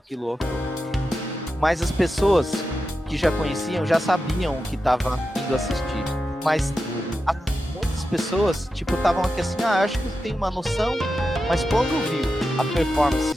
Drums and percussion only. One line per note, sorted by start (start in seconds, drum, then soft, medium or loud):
0.41 kick medium
0.41 closed hi-hat medium
0.77 closed hi-hat medium
0.94 kick medium
1.12 snare medium
1.12 closed hi-hat medium
1.47 closed hi-hat medium
1.82 kick medium
1.82 closed hi-hat medium
2.18 kick medium
2.18 closed hi-hat medium
2.53 snare medium
2.53 closed hi-hat medium
2.89 closed hi-hat medium
3.24 kick medium
3.24 closed hi-hat medium
3.59 closed hi-hat medium
3.94 snare medium
3.94 closed hi-hat medium
4.29 kick medium
4.29 closed hi-hat medium
4.65 closed hi-hat medium
5.00 kick medium
5.00 closed hi-hat medium
5.35 snare medium
5.35 closed hi-hat medium
5.71 kick medium
5.71 closed hi-hat medium
6.06 closed hi-hat medium
6.42 closed hi-hat medium
6.59 kick medium
6.77 snare loud
6.77 closed hi-hat medium
7.12 closed hi-hat medium
7.47 kick medium
7.47 closed hi-hat medium
7.83 kick medium
7.83 closed hi-hat medium
8.18 snare medium
8.18 closed hi-hat medium
8.54 closed hi-hat medium
8.89 kick medium
8.89 closed hi-hat medium
9.24 kick medium
9.24 closed hi-hat medium
9.59 snare loud
9.59 closed hi-hat medium
9.94 kick medium
9.94 closed hi-hat medium
10.30 high tom soft
10.65 mid tom medium
11.00 mid tom medium
11.18 mid tom medium
11.36 floor tom medium
11.53 floor tom medium
11.71 kick medium
11.71 crash medium
11.89 closed hi-hat soft
12.06 closed hi-hat medium
12.23 kick medium
12.23 closed hi-hat soft
12.41 snare loud
12.59 closed hi-hat soft
12.76 kick medium
12.76 closed hi-hat medium
12.94 closed hi-hat soft
13.12 kick medium
13.12 closed hi-hat medium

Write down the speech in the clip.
Kilo Show. Mas as pessoas que já conheciam já sabiam o que estava indo assistir. Mas uhum. muitas pessoas, tipo, estavam aqui assim, ah, acho que eu tenho uma noção, mas quando viu a performance